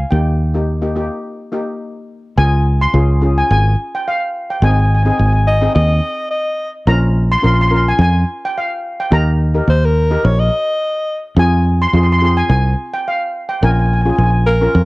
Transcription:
0.11 fingered electric bass D#2, steel pan A#3 D#4 G4 G5
0.54 steel pan A#3 D#4 G4
0.82 steel pan A#3 D#4 G4
0.96 steel pan A#3 D#4 G4
1.52 steel pan A#3 D#4 G4
2.38 fingered electric bass C#2, steel pan C#4 F4 G#4 G#5
2.81 steel pan C6
2.94 fingered electric bass C#2, steel pan C#4 F4 G#4
3.21 steel pan C#4 F4 G#4
3.38 steel pan G#5
3.51 fingered electric bass G#1, steel pan G#5
3.95 steel pan G5
4.08 steel pan F5
4.50 steel pan G5
4.62 fingered electric bass G#1, steel pan C4 D#4 G#4 G#5
4.71 steel pan G#5
4.80 steel pan G#5
4.86 steel pan G#5
4.95 steel pan G#5
5.03 steel pan C4 D#4 G#4 G#5
5.10 steel pan G#5
5.18 fingered electric bass G#1, steel pan G#5
5.26 steel pan G#5
5.33 steel pan G#5
5.47 alto saxophone D#5
5.61 steel pan C4 D#4 G#4
5.75 fingered electric bass D#2, alto saxophone D#5
6.31 alto saxophone D#5
6.87 fingered electric bass A#1, steel pan C#4 F4 A#4 A#5
7.32 steel pan C6
7.38 steel pan C6
7.42 fingered electric bass A#1, steel pan C#4 F4 A#4 C6
7.54 steel pan C6
7.61 steel pan C6
7.68 steel pan C#4 F4 A#4 C6
7.76 steel pan C6
7.88 steel pan G#5
7.99 fingered electric bass F2, steel pan G#5
8.45 steel pan G5
8.58 steel pan F5
9.00 steel pan G5
9.11 fingered electric bass D#2, steel pan D#4 G4 A#4 A#5
9.54 steel pan D#4 G4 A#4
9.68 fingered electric bass D#2, alto saxophone C5
9.85 alto saxophone A#4
10.10 steel pan D#4 G4 A#4
10.25 fingered electric bass A#1, alto saxophone C#5
10.39 alto saxophone D#5
11.36 fingered electric bass F2, steel pan C4 F4 G#4 G#5
11.82 steel pan C6
11.87 steel pan C6
11.93 fingered electric bass F2, steel pan C4 F4 G#4 C6
12.03 steel pan C6
12.12 steel pan C6
12.18 steel pan C4 F4 G#4 C6
12.25 steel pan C6
12.37 steel pan G#5
12.49 fingered electric bass C2, steel pan G#5
12.94 steel pan G5
13.08 steel pan F5
13.49 steel pan G5
13.62 fingered electric bass A#1, steel pan C#4 F4 A#4 G#5
13.71 steel pan G#5
13.79 steel pan G#5
13.86 steel pan G#5
13.93 steel pan G#5
14.01 steel pan G#5
14.05 steel pan C#4 F4 G#4
14.10 steel pan G#5
14.16 fingered electric bass A#1, steel pan G#5
14.24 steel pan G#5
14.31 steel pan G#5
14.46 alto saxophone A#4
14.61 steel pan C#4 F4 A#4
14.75 fingered electric bass F2

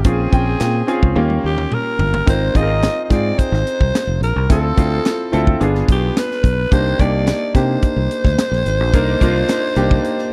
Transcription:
0.00 alto saxophone G4
0.04 fingered electric bass A#1, grand piano C4 C#4 F4 G#4, kick, closed hi-hat
0.09 alto saxophone G#4
0.32 fingered electric bass A#1, grand piano C4 C#4 F4 G5, kick, closed hi-hat
0.60 fingered electric bass A#2, snare, closed hi-hat
0.87 grand piano C4 C#4 F4 G#4, closed hi-hat
1.03 fingered electric bass C#2, kick
1.16 fingered electric bass D#2, grand piano A#3 C#4 F4 G4, high tom
1.30 high tom
1.44 fingered electric bass D#2, alto saxophone G4
1.58 mid tom
1.72 alto saxophone A#4, mid tom
1.99 fingered electric bass G1, floor tom
2.14 floor tom
2.26 fingered electric bass G#1, grand piano C4 D#4 F4 A#4, alto saxophone C5, kick, closed hi-hat
2.54 fingered electric bass G#1, grand piano C4 D#4 F4 G#4, alto saxophone D#5, kick, closed hi-hat
2.63 grand piano A#4
2.82 snare, closed hi-hat
3.05 alto saxophone D#5
3.10 fingered electric bass G#2, grand piano C4 D#4 F4 G#4, alto saxophone D5, kick, snare, closed hi-hat
3.39 alto saxophone C5, kick, closed hi-hat
3.52 fingered electric bass G#1, snare
3.67 closed hi-hat
3.80 fingered electric bass C2, kick
3.95 snare, closed hi-hat
4.07 fingered electric bass F1
4.21 fingered electric bass A#1, alto saxophone A#4, closed hi-hat
4.36 fingered electric bass C2
4.49 fingered electric bass D2, grand piano C4 E4 F4 A4, alto saxophone A4, kick, closed hi-hat
4.77 fingered electric bass D2, grand piano C4 E4 F4 C5, kick, closed hi-hat
5.05 snare, closed hi-hat
5.32 fingered electric bass D2, grand piano C4 E4 F4 A4, closed hi-hat
5.47 kick
5.60 fingered electric bass G1, grand piano B3 D4 F4 G#4, closed hi-hat
5.75 snare
5.88 fingered electric bass B1, alto saxophone G4, kick, closed hi-hat
6.17 alto saxophone B4, snare, closed hi-hat
6.31 snare
6.44 fingered electric bass B1, kick, closed hi-hat
6.71 fingered electric bass C2, grand piano A#3 D4 D#4 G4, alto saxophone C5, kick, closed hi-hat
6.99 fingered electric bass C2, grand piano A#3 D4 D#4 G4, alto saxophone D5, kick, closed hi-hat
7.27 snare, closed hi-hat
7.54 fingered electric bass C3, grand piano A#3 D4 D#4 G4, alto saxophone C5, kick, snare, closed hi-hat
7.82 kick, closed hi-hat
7.96 fingered electric bass C2
8.11 closed hi-hat
8.25 fingered electric bass D2, kick, snare
8.38 snare, closed hi-hat
8.51 fingered electric bass A#1, snare
8.66 fingered electric bass G#1, closed hi-hat
8.80 fingered electric bass A#1
8.93 fingered electric bass C2, grand piano A#3 D4 D#4 A#4, kick, closed hi-hat
9.21 fingered electric bass C2, grand piano A#3 D4 D#4 F4, kick, closed hi-hat
9.48 snare, closed hi-hat
9.76 fingered electric bass C2, grand piano A#3 D4 D#4 G4, closed hi-hat
9.91 kick
10.04 closed hi-hat
10.19 snare

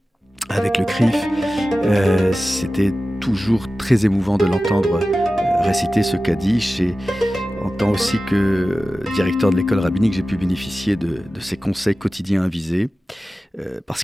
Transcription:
0.24 cello C2
0.49 oud C4
0.57 oud A#3
0.88 oud C4
1.02 oud D4
1.07 oud C4
1.13 oud D4
1.22 oud D#4
1.42 oud D4
1.58 oud C4
1.71 oud A#3
1.83 oud G#3
1.95 oud G3
2.05 oud G#3
2.18 oud A#3
2.32 oud C4
4.40 oud G#4
4.53 oud G4
4.65 cello C2, oud A#4
4.84 oud G#4
5.01 oud G4
5.13 oud F4
5.26 oud D#4
5.38 oud F4
5.64 oud G4
7.08 oud C5
7.21 oud A#4
7.34 oud C5
7.80 oud C5
7.94 oud C4
8.00 oud A#3
8.07 oud C4
9.06 cello C2, oud C4

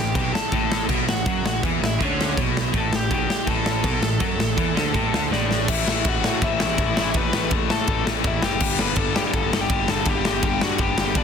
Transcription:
Already playing: picked electric bass A1, distorted electric guitar A2, lead electric guitar G4 G5
0.15 picked electric bass B1, distorted electric guitar B2, lead electric guitar G4 G5, kick, crash
0.34 lead electric guitar A4 A5, muted distorted electric guitar stroke, muted overdriven electric guitar stroke, muted picked electric bass stroke, snare
0.52 picked electric bass A1, distorted electric guitar A2, kick, crash
0.72 snare
0.89 picked electric bass B1, distorted electric guitar B2, kick, crash
1.08 picked electric bass A1, distorted electric guitar A2, lead electric guitar F#4 F#5, snare
1.26 picked electric bass F#2, distorted electric guitar F#3, kick, crash
1.45 picked electric bass A1, distorted electric guitar A2, snare
1.63 picked electric bass E2, distorted electric guitar E3, kick, crash
1.82 picked electric bass A1, distorted electric guitar A2, lead electric guitar E4 E5, snare
2.00 picked electric bass D2, distorted electric guitar D3, lead electric guitar C#4, kick, crash
2.05 lead electric guitar C#5
2.21 snare
2.37 picked electric bass B1, distorted electric guitar B2, kick, crash
2.57 snare
2.74 picked electric bass A1, distorted electric guitar A2, kick, crash
2.78 lead electric guitar A4 A5
2.92 picked electric bass A1, distorted electric guitar A2, lead electric guitar G4 G5, snare
3.11 picked electric bass B1, distorted electric guitar B2, lead electric guitar G4 G5, kick, crash
3.28 muted overdriven electric guitar stroke, muted picked electric bass stroke, muted distorted electric guitar stroke, snare
3.47 picked electric bass A1, distorted electric guitar A2, lead electric guitar A4 A5, kick, crash
3.66 snare
3.84 picked electric bass B1, distorted electric guitar B2, kick, crash
4.03 picked electric bass A1, distorted electric guitar A2, snare
4.20 picked electric bass F#2, distorted electric guitar F#3, kick, crash
4.39 picked electric bass A1, distorted electric guitar A2, snare
4.58 picked electric bass E2, distorted electric guitar E3, kick, crash
4.77 picked electric bass D2, distorted electric guitar D3, snare
4.94 picked electric bass A1, distorted electric guitar A2, kick, crash
5.13 picked electric bass D2, distorted electric guitar D3, snare
5.32 picked electric bass A1, distorted electric guitar A2, lead electric guitar D4 D5, snare
5.51 snare
5.68 picked electric bass A1, distorted electric guitar A2 E3 A3, lead electric guitar E4 E5, kick, crash
5.87 picked electric bass A1, distorted electric guitar A2 E3 A3, lead electric guitar E4 E5, snare
6.05 picked electric bass A1, distorted electric guitar A2 E3 A3, lead electric guitar F#4, kick, ride
6.09 lead electric guitar F#5
6.24 picked electric bass A2, distorted electric guitar A2 E3 A3, snare
6.42 picked electric bass A1, distorted electric guitar A2 E3 A3, lead electric guitar E4 E5, kick, ride
6.60 picked electric bass A1, distorted electric guitar A2 E3 A3, lead electric guitar E4 E5, snare
6.78 picked electric bass A1, distorted electric guitar A2 E3 A3, kick, ride
6.97 picked electric bass A1, distorted electric guitar A2 E3 A3, snare
7.14 picked electric bass A1, distorted electric guitar A2 E3 A3, lead electric guitar B4 B5, kick, ride
7.33 picked electric bass A1, distorted electric guitar A2 E3 A3, snare
7.51 picked electric bass A1, distorted electric guitar A2 E3 A3, kick, ride
7.70 distorted electric guitar A2 E3 A3, picked electric bass A2, lead electric guitar A4 A5, snare
7.87 picked electric bass A1, distorted electric guitar A2 E3 A3, kick, ride
8.06 picked electric bass A1, distorted electric guitar A2 E3 A3, snare
8.24 picked electric bass A1, distorted electric guitar A2 E3 A3, lead electric guitar E4 E5, kick, ride
8.42 picked electric bass F#1, distorted electric guitar A2 E3 A3, lead electric guitar G4 G5, snare
8.60 picked electric bass G1, distorted electric guitar G2 D3 G3, kick, crash
8.79 picked electric bass G1, distorted electric guitar G2 D3 G3, lead electric guitar B4 B5, snare
8.96 picked electric bass G1, distorted electric guitar G2 D3 G3, lead electric guitar A4 A5, kick, ride
9.16 distorted electric guitar G2 D3 G3, picked electric bass G2, lead electric guitar G4 G5, snare
9.33 picked electric bass G1, distorted electric guitar G2 D3 G3, lead electric guitar A4 A5, kick, ride
9.51 picked electric bass G1, distorted electric guitar G2 D3 G3, snare
9.61 lead electric guitar G4 G5
9.70 picked electric bass G1, distorted electric guitar G2 D3 G3, kick, ride
9.88 picked electric bass G1, distorted electric guitar G2 D3 G3, lead electric guitar A4 A5, snare
10.05 picked electric bass G1, distorted electric guitar G2 D3 G3, lead electric guitar G4 G5, kick, ride
10.25 picked electric bass G1, distorted electric guitar G2 D3 G3, snare
10.43 picked electric bass G1, distorted electric guitar G2 D3 G3, lead electric guitar G4 G5, kick, ride
10.61 distorted electric guitar G2 D3 G3, picked electric bass G2, lead electric guitar F#4 F#5, snare
10.78 picked electric bass G1, distorted electric guitar G2 D3 G3, lead electric guitar G4 G5, kick, ride
10.98 picked electric bass G1, distorted electric guitar G2 D3 G3, snare
11.15 picked electric bass G1, distorted electric guitar G2 D3 G3, lead electric guitar D4 D5, kick, ride

